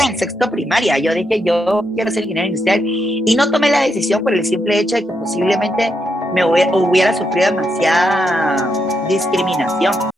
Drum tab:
SH |----x-----------x---x-x-x-x-x-x-|x---x-x-x---x-x-x---x-x-x-x-x-x-|x---x-x-----x-x-x---x-x-x-x-x-x-|x---x-x-x---x-x-x---x-x-x-x--xx-|